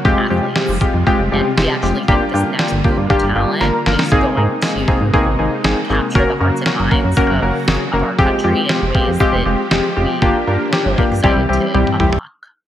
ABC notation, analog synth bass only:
X:1
M:4/4
L:1/16
Q:1/4=118
K:Fdor
V:1 name="Analog synth bass" clef=bass
F,,, z F,, z2 F,,, z F,, z F,,, F,,, z F,,, z F,,, z | G,,, z G,, z2 G,,, z G,, z G,,, G,,, z G,,, z G,,, z | A,,, z A,, z2 A,,, z A,, z A,,, A,,, z A,,, z A,,, z | _G,,, z _G,, z2 G,,, z G,, z G,,, G,,, z G,,, z G,,, z |
F,,, z F,, z2 F,,, z F,, z F,,, F,,, z F,,, z F,,, z | G,,, z G,, z2 G,,, z G,, C,, C,, C,, z C,, z C,, z |]